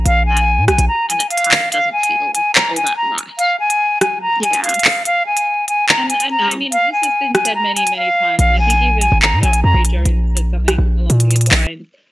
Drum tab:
HH |x-----------------x-----------------x-----x-----------------x-----x-----x---x---x---o-----------|x-----------------x-----------------x-----------------------x-----x-----------------x-----------|x-----------------x-----------------x-----------------------x-----x-----x--x--x--x--o-----------|x-----------------x-----------------x-----------------------x-----x-----------------x-----------|
CP |------------------------------------------------------------------------------------x-----------|------------------------------------------------x-----------------------------------------------|------------------------------------------------------------------------------------x-----------|------------------------------------------------x-----------------------------------------------|
SD |------------------------------------r-----------------------------------------------------------|------------------------------------------------------------------------------------------------|------------------------------------r-----------------------------------------------------------|------------------------------------------------------------------------------------------------|

HH |x-----------------x-----------------x-----x-----------------x-----x-----------------------------|x-----------------x-----------------x-----------------------x-----x-----------------x-----------|x-----------------x-----------------x-----------------------x-----x-----x--x--x--x--------------|
CP |------------------------------------------------------------------------------------------------|------------------------------------------------x-----------------------------------------------|------------------------------------------------------------------------------------x-----------|
SD |------------------------------------r-----------------------------------------------------------|------------------------------------------------------------------------------------------------|------------------------------------r-----------------------------------------------------------|